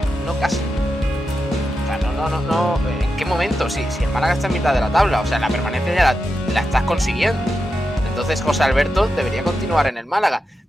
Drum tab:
HH |oooooooo|oooooooo|oooooooo|oooooooo|
SD |--o---o-|--o---o-|--o--oo-|--o---o-|
BD |o--oo---|o--oo---|o--oo---|o--oo---|

HH |oooooooo|
SD |--o---o-|
BD |o--oo---|